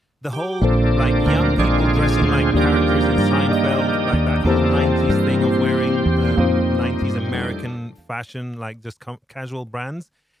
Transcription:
0.33 tonewheel organ G4
0.61 fingered electric bass A#1, tine electric piano A#2 A#3 D4 F4 A4 C5, tonewheel organ D3 A#3 C4 D4 A4
1.26 fingered electric bass D2, tonewheel organ A#4
1.57 fingered electric bass A#1, tine electric piano A#2 A#3 D4 F4 G#4 D5, tonewheel organ D3 G#3 C4 F4 G#4 D5
2.22 fingered electric bass D2, tonewheel organ C5
2.53 fingered electric bass D#2, tine electric piano D#3 A#3 D4 D#4 G4 D5, tonewheel organ F3 G3 A#3 G4 A#4
2.57 tonewheel organ D5
3.18 fingered electric bass G2
3.48 tine electric piano A#3 D#4 G4 D5 D#5, tonewheel organ D#4 G4 A#4
3.81 tonewheel organ F3 G3 D4
4.12 fingered electric bass D#2, tonewheel organ G4
4.45 fingered electric bass E2, tonewheel organ E3 A#3 C4 D4 A4, tine electric piano E3 A#3 C4 E4 G4 C5
5.09 fingered electric bass G2, tonewheel organ A#4
5.41 tine electric piano A#3 C4 E4 G4 C5, tonewheel organ G4 C5
6.06 fingered electric bass E2
6.37 fingered electric bass F2, tonewheel organ G3 A#3 D#4, tine electric piano A#3 C4 D#4 F4 C5
7.02 fingered electric bass G2
7.33 fingered electric bass F2, tonewheel organ D#3 G3 A3 D5, tine electric piano G3 D4 D#4 F4 A4
7.66 tine electric piano A5
7.98 fingered electric bass E2, tine electric piano F5

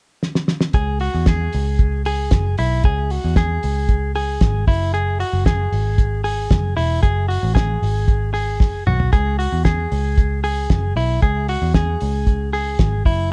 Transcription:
0.23 snare
0.35 snare
0.48 snare
0.61 snare
0.73 picked electric bass C#2, clean electric guitar G#4, kick, closed hi-hat
1.00 clean electric guitar F#4, open hi-hat
1.15 picked electric bass E2
1.26 clean electric guitar G#4, kick, snare, closed hi-hat
1.52 picked electric bass C#2, open hi-hat
1.79 kick, closed hi-hat
2.05 clean electric guitar G#4, open hi-hat
2.31 picked electric bass F#1, kick, snare, closed hi-hat
2.58 picked electric bass B1, clean electric guitar E4, open hi-hat
2.84 picked electric bass C#2, clean electric guitar G#4, kick, closed hi-hat
3.10 clean electric guitar F#4, open hi-hat
3.24 picked electric bass E2
3.36 clean electric guitar G#4, kick, snare, closed hi-hat
3.63 picked electric bass C#2, open hi-hat
3.89 kick, closed hi-hat
4.15 clean electric guitar G#4, open hi-hat
4.41 picked electric bass G#1, kick, snare, closed hi-hat
4.67 picked electric bass F#1, clean electric guitar E4, kick, open hi-hat
4.94 clean electric guitar G#4, closed hi-hat
5.20 clean electric guitar F#4, open hi-hat
5.33 picked electric bass F#1
5.46 clean electric guitar G#4, kick, snare, closed hi-hat
5.72 picked electric bass G#1, open hi-hat
5.98 kick, closed hi-hat
6.24 clean electric guitar G#4, open hi-hat
6.50 picked electric bass F#1, kick, snare, closed hi-hat
6.77 picked electric bass E1, clean electric guitar E4, open hi-hat
7.03 picked electric bass F#1, clean electric guitar G#4, kick, closed hi-hat
7.28 clean electric guitar F#4, open hi-hat
7.43 picked electric bass A1
7.55 clean electric guitar G#4, kick, snare, closed hi-hat
7.82 picked electric bass G#1, open hi-hat
8.08 kick, closed hi-hat
8.34 clean electric guitar G#4, open hi-hat
8.60 picked electric bass F#1, kick, snare
8.87 picked electric bass B1, clean electric guitar F#4, mid tom
9.00 floor tom
9.13 picked electric bass C#2, clean electric guitar G#4, kick, closed hi-hat
9.39 clean electric guitar F#4, open hi-hat
9.53 picked electric bass E2
9.65 clean electric guitar G#4, kick, snare, closed hi-hat
9.92 picked electric bass C#2, open hi-hat
10.18 kick, closed hi-hat
10.44 clean electric guitar G#4, open hi-hat
10.70 picked electric bass F#1, kick, snare, closed hi-hat
10.96 picked electric bass B1, clean electric guitar E4, open hi-hat
11.22 picked electric bass C#2, clean electric guitar G#4, kick, closed hi-hat
11.49 clean electric guitar F#4, open hi-hat
11.62 picked electric bass E2
11.74 clean electric guitar G#4, kick, snare, closed hi-hat
12.00 picked electric bass C#2, open hi-hat
12.27 kick, closed hi-hat
12.53 clean electric guitar G#4, open hi-hat
12.79 picked electric bass G#1, kick, snare, closed hi-hat
13.05 picked electric bass F#1, clean electric guitar E4, kick, open hi-hat

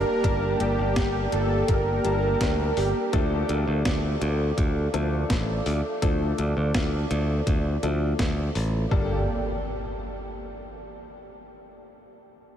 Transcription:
Already playing: grand piano G3 A#3 D4 A5, analog synth pad A#3 G4 D5 A5, supersaw synth A#4, sub drop
0.24 picked electric bass G1, grand piano G3 A#3 D4 A5, analog synth pad G5, kick, closed hi-hat
0.60 picked electric bass G1, supersaw synth G4, closed hi-hat
0.78 picked electric bass G1
0.96 picked electric bass G1, kick, snare, closed hi-hat
1.32 picked electric bass G1, supersaw synth A4, closed hi-hat
1.68 picked electric bass G1, supersaw synth A#4, kick, closed hi-hat
2.05 picked electric bass G1, grand piano G3 A#3 D4 A5, closed hi-hat
2.41 picked electric bass D2, kick, snare, closed hi-hat
2.77 picked electric bass G1, supersaw synth G4, open hi-hat
3.13 picked electric bass D2, grand piano F3 A3 D4 A4, analog synth pad A4 D5 F5 D6, kick, closed hi-hat
3.49 picked electric bass D2, closed hi-hat
3.67 picked electric bass D2
3.85 picked electric bass D2, kick, snare, closed hi-hat
4.21 picked electric bass D2, closed hi-hat
4.58 picked electric bass D2, kick, closed hi-hat
4.94 picked electric bass D2, grand piano F3 A3 D4 A4, closed hi-hat
5.30 picked electric bass A1, kick, snare, closed hi-hat
5.66 picked electric bass D2, open hi-hat
6.02 picked electric bass D2, grand piano F3 A3 D4 A4, kick, closed hi-hat
6.38 picked electric bass D2, closed hi-hat
6.57 picked electric bass D2
6.74 picked electric bass D2, kick, snare, closed hi-hat
7.11 picked electric bass D2, closed hi-hat
7.47 picked electric bass D2, kick, closed hi-hat
7.83 picked electric bass D2, grand piano F3 A3 D4 A4, closed hi-hat
8.19 picked electric bass D2, kick, snare, closed hi-hat
8.55 picked electric bass A1, open hi-hat
8.91 picked electric bass G1, grand piano G3 A#3 D4 A4, analog synth pad A#3 G4 A4 D5 G5, kick, impact

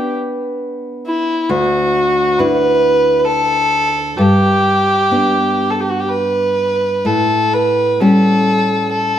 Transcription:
Already playing: nylon-string guitar B3 D4 G4 B4, fiddle G4
1.07 fiddle E4
1.49 nylon-string guitar D2, fiddle F#4
2.39 nylon-string guitar D4 E4 F#4, fiddle B4
3.19 fiddle B4
3.25 fiddle A4
4.17 nylon-string guitar G2, fiddle G4
5.11 nylon-string guitar B3 D4
5.70 fiddle A4
5.81 fiddle G4
5.89 fiddle F#4
6.00 fiddle G4
6.09 fiddle B4
7.05 nylon-string guitar A2, fiddle A4
7.54 fiddle B4
8.00 nylon-string guitar G3 C#4 G4, fiddle A4
8.91 fiddle A4

